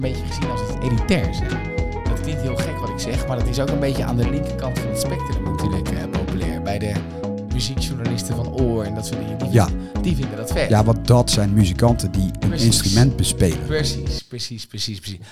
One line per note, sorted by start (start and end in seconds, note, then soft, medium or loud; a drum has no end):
0.00 0.65 E1 loud
0.00 2.01 D#3 medium
0.00 0.14 E3 medium
0.00 4.18 E3 medium
0.00 2.02 G#3 medium
0.00 0.15 B3 medium
0.00 2.02 B3 medium
0.00 0.14 D#4 medium
0.00 0.13 G#4 medium
0.00 0.31 G#4 loud
0.00 closed hi-hat soft
0.14 0.41 B3 soft
0.14 0.42 D#4 medium
0.14 0.42 G#4 medium
0.14 closed hi-hat medium
0.28 0.36 A#4 medium
0.28 closed hi-hat medium
0.41 0.69 E3 medium
0.41 0.69 B3 medium
0.41 0.68 D#4 medium
0.41 0.66 G#4 medium
0.41 0.85 B4 loud
0.41 snare loud
0.41 clap medium
0.41 closed hi-hat medium
0.67 1.13 F#1 medium
0.67 0.96 B3 soft
0.67 0.96 D#4 medium
0.67 0.95 G#4 medium
0.67 closed hi-hat medium
0.85 0.99 A#4 medium
0.85 closed hi-hat soft
0.95 1.23 E3 medium
0.95 1.24 B3 medium
0.95 1.23 D#4 medium
0.95 1.21 G#4 medium
0.95 kick loud
0.95 closed hi-hat loud
1.01 1.37 G#4 loud
1.11 closed hi-hat soft
1.22 1.67 G#1 loud
1.22 1.49 B3 soft
1.22 1.49 D#4 medium
1.22 1.50 G#4 medium
1.22 kick loud
1.22 closed hi-hat medium
1.38 1.53 F#4 loud
1.38 kick medium
1.38 closed hi-hat soft
1.49 1.77 E3 medium
1.49 1.77 B3 medium
1.49 1.77 D#4 loud
1.49 1.75 G#4 loud
1.49 snare loud
1.49 clap medium
1.49 closed hi-hat medium
1.55 1.95 G#4 medium
1.65 closed hi-hat soft
1.76 2.00 E1 medium
1.76 2.04 B3 soft
1.76 2.05 D#4 medium
1.76 2.04 G#4 medium
1.76 kick medium
1.76 closed hi-hat medium
1.92 2.09 A#4 loud
1.92 closed hi-hat medium
2.04 2.88 F#1 loud
2.04 2.32 F#2 medium
2.04 6.38 C#3 medium
2.04 2.32 E3 loud
2.04 4.21 F#3 medium
2.04 2.32 B3 medium
2.04 6.38 B3 medium
2.04 2.31 C#4 medium
2.04 kick loud
2.04 closed hi-hat medium
2.09 2.48 B4 loud
2.20 closed hi-hat soft
2.32 2.58 E3 soft
2.32 2.59 B3 medium
2.32 2.59 C#4 medium
2.32 closed hi-hat medium
2.46 2.62 C#5 loud
2.46 closed hi-hat medium
2.58 2.86 F#2 medium
2.58 2.87 E3 medium
2.58 2.87 B3 medium
2.58 2.84 C#4 medium
2.58 snare loud
2.58 clap medium
2.58 closed hi-hat medium
2.64 3.03 B4 medium
2.85 3.30 A#1 medium
2.85 3.13 E3 medium
2.85 3.15 B3 soft
2.85 3.13 C#4 medium
2.85 closed hi-hat medium
3.01 3.09 D#5 loud
3.01 closed hi-hat medium
3.13 3.41 F#2 medium
3.13 3.42 E3 medium
3.13 3.42 B3 medium
3.13 3.40 C#4 medium
3.13 kick loud
3.13 closed hi-hat loud
3.17 4.25 C#5 loud
3.28 closed hi-hat soft
3.40 3.62 G#1 loud
3.40 3.69 B3 medium
3.40 3.68 C#4 medium
3.40 kick loud
3.40 closed hi-hat medium
3.44 3.68 E3 soft
3.54 closed hi-hat soft
3.68 3.90 A#1 medium
3.68 3.96 F#2 medium
3.68 3.96 E3 medium
3.68 3.96 B3 loud
3.68 3.95 C#4 medium
3.68 snare loud
3.68 clap medium
3.68 closed hi-hat loud
3.82 closed hi-hat soft
3.95 4.17 A#1 loud
3.95 4.22 E3 medium
3.95 4.23 B3 medium
3.95 4.23 C#4 medium
3.95 closed hi-hat medium
4.08 closed hi-hat medium
4.22 5.01 B1 loud
4.22 4.50 B2 medium
4.22 4.50 D#3 medium
4.22 4.49 G#3 medium
4.22 6.39 G#3 medium
4.22 4.48 C#4 medium
4.22 6.39 D#4 medium
4.22 kick loud
4.22 closed hi-hat medium
4.26 4.66 C#5 loud
4.37 closed hi-hat soft
4.49 4.77 D#3 medium
4.49 4.77 G#3 medium
4.49 4.77 C#4 medium
4.49 closed hi-hat medium
4.64 4.78 D#5 loud
4.64 closed hi-hat medium
4.77 5.04 B2 medium
4.77 5.05 D#3 medium
4.77 5.04 G#3 medium
4.77 5.03 C#4 medium
4.77 5.06 C#5 loud
4.77 snare loud
4.77 clap medium
4.77 closed hi-hat medium
4.92 snare soft
5.04 5.26 C#2 medium
5.04 5.31 D#3 soft
5.04 5.32 G#3 medium
5.04 5.32 C#4 medium
5.04 5.83 B4 loud
5.04 closed hi-hat medium
5.19 closed hi-hat soft
5.31 5.59 B2 medium
5.31 5.59 D#3 medium
5.31 5.59 G#3 medium
5.31 5.57 C#4 medium
5.31 kick loud
5.31 closed hi-hat loud
5.46 5.57 D#2 medium
5.46 closed hi-hat soft
5.58 5.70 D#2 medium
5.58 5.84 D#3 soft
5.58 5.85 G#3 soft
5.58 5.86 C#4 medium
5.58 clap medium
5.58 closed hi-hat medium
5.72 5.84 C#2 medium
5.72 closed hi-hat soft
5.85 5.97 B1 medium
5.85 6.13 B2 medium
5.85 6.13 D#3 loud
5.85 6.13 G#3 loud
5.85 6.12 C#4 loud
5.85 clap medium
5.85 closed hi-hat medium
6.01 closed hi-hat soft
6.13 6.25 C#2 medium
6.13 6.40 D#3 medium
6.13 6.41 G#3 medium
6.13 6.41 C#4 medium
6.13 snare loud
6.13 closed hi-hat medium
6.28 6.38 B1 loud
6.28 snare loud
6.28 closed hi-hat medium
6.40 7.19 E2 loud
6.40 6.68 E3 medium
6.40 6.68 B3 medium
6.40 6.68 C#4 medium
6.40 6.66 G#4 medium
6.40 kick loud
6.40 closed hi-hat medium
6.67 6.94 B3 soft
6.67 6.95 C#4 soft
6.67 6.95 G#4 medium
6.67 closed hi-hat medium
6.82 closed hi-hat soft
6.94 7.22 E3 medium
6.94 7.23 B3 medium
6.94 7.23 C#4 medium
6.94 7.21 G#4 medium
6.94 snare medium
6.94 closed hi-hat medium
7.10 snare soft
7.10 closed hi-hat soft
7.22 7.67 G#2 medium
7.22 7.48 B3 soft
7.22 7.49 C#4 soft
7.22 7.50 G#4 medium
7.22 closed hi-hat medium
7.38 closed hi-hat soft
7.48 7.77 E3 medium
7.48 7.77 B3 medium
7.48 7.77 C#4 medium
7.48 7.75 G#4 medium
7.48 kick medium
7.48 closed hi-hat medium
7.76 7.99 E2 medium
7.76 8.03 B3 soft
7.76 8.04 C#4 soft
7.76 8.04 G#4 soft
7.76 kick medium
7.76 closed hi-hat medium
7.91 closed hi-hat soft
8.04 8.27 F#2 medium
8.04 8.32 E3 medium
8.04 8.32 B3 medium
8.04 8.32 C#4 medium
8.04 8.30 G#4 medium
8.04 snare loud
8.04 closed hi-hat medium
8.18 closed hi-hat soft
8.31 8.54 D#2 medium
8.31 8.58 B3 soft
8.31 8.59 C#4 soft
8.31 8.59 G#4 medium
8.31 closed hi-hat medium
8.45 closed hi-hat medium
8.58 9.37 E2 medium
8.58 8.87 E3 medium
8.58 8.87 B3 medium
8.58 8.86 C#4 medium
8.58 8.84 G#4 medium
8.58 kick loud
8.58 closed hi-hat medium
8.85 9.12 B3 soft
8.85 9.13 C#4 soft
8.85 9.14 G#4 medium
8.85 closed hi-hat medium
8.99 closed hi-hat soft
9.13 9.41 E3 medium
9.13 9.41 B3 medium
9.13 9.42 C#4 medium
9.13 9.39 G#4 medium
9.13 snare medium
9.13 closed hi-hat medium
9.28 snare soft
9.28 closed hi-hat soft
9.40 9.85 F#2 medium
9.40 9.67 B3 soft
9.40 9.68 C#4 medium
9.40 9.68 G#4 medium
9.40 closed hi-hat medium
9.54 closed hi-hat soft
9.68 9.96 E3 medium
9.68 9.96 B3 medium
9.68 9.94 C#4 medium
9.68 9.93 G#4 medium
9.68 kick medium
9.68 closed hi-hat loud
9.94 10.28 G#2 medium
9.94 10.22 B3 soft
9.94 10.23 C#4 soft
9.94 10.23 G#4 medium
9.94 kick medium
9.94 closed hi-hat medium
10.08 kick medium
10.08 closed hi-hat soft
10.22 10.50 E3 medium
10.22 10.51 B3 medium
10.22 10.50 C#4 medium
10.22 10.48 G#4 medium
10.22 snare loud
10.22 closed hi-hat medium
10.37 closed hi-hat soft
10.49 10.73 E2 medium
10.49 10.77 B3 soft
10.49 10.77 C#4 soft
10.49 10.77 G#4 medium
10.49 kick medium
10.49 closed hi-hat medium
10.64 closed hi-hat medium
10.76 11.56 A1 loud
10.76 11.05 A2 medium
10.76 11.05 G#3 medium
10.76 11.04 C#4 medium
10.76 11.03 E4 medium
10.76 kick loud
10.76 closed hi-hat medium
11.04 11.31 G#3 soft
11.04 11.32 C#4 medium
11.04 11.32 E4 medium
11.04 closed hi-hat medium
11.20 closed hi-hat soft
11.31 11.59 A2 medium
11.31 11.60 G#3 medium
11.31 11.59 C#4 medium
11.31 11.57 E4 medium
11.31 snare loud
11.31 closed hi-hat medium
11.48 snare soft
11.48 closed hi-hat soft
11.58 12.03 C#2 medium
11.58 11.86 G#3 soft
11.58 11.87 C#4 soft
11.58 11.87 E4 medium
11.58 closed hi-hat medium
11.75 closed hi-hat soft
11.86 12.14 A2 medium
11.86 12.15 G#3 medium
11.86 12.14 C#4 medium
11.86 12.12 E4 medium
11.86 kick medium
11.86 closed hi-hat medium
12.13 12.37 G#1 medium
12.13 12.41 G#3 soft
12.13 12.42 C#4 soft
12.13 12.41 E4 medium
12.13 kick medium
12.13 closed hi-hat medium
12.28 closed hi-hat soft
12.41 12.64 A1 medium
12.41 12.69 A2 medium
12.41 12.69 G#3 medium
12.41 12.69 C#4 medium
12.41 12.67 E4 medium
12.41 snare medium
12.41 closed hi-hat medium
12.56 closed hi-hat soft
12.69 12.91 A1 medium
12.69 12.97 G#3 soft
12.69 12.97 C#4 soft
12.69 12.96 E4 medium
12.69 closed hi-hat medium
12.84 closed hi-hat medium
12.96 13.75 B1 loud
12.96 13.24 B2 medium
12.96 13.24 F#3 medium
12.96 13.23 A#3 medium
12.96 13.21 D#4 medium
12.96 kick loud
12.96 closed hi-hat medium
13.11 closed hi-hat soft
13.23 13.51 F#3 soft
13.23 13.52 A#3 soft
13.23 13.51 D#4 medium
13.23 closed hi-hat medium
13.38 closed hi-hat soft
13.51 13.79 B2 medium
13.51 13.79 F#3 medium
13.51 13.79 A#3 medium
13.51 13.77 D#4 medium
13.51 snare loud
13.51 closed hi-hat medium
13.66 snare soft
13.66 closed hi-hat soft
13.78 14.19 C#2 medium
13.78 14.06 F#3 soft
13.78 14.07 A#3 soft
13.78 14.06 D#4 medium
13.78 closed hi-hat medium
13.94 closed hi-hat soft
14.06 14.19 B2 medium
14.06 14.19 F#3 medium
14.06 14.19 A#3 medium
14.06 14.19 D#4 medium
14.06 kick medium
14.06 closed hi-hat medium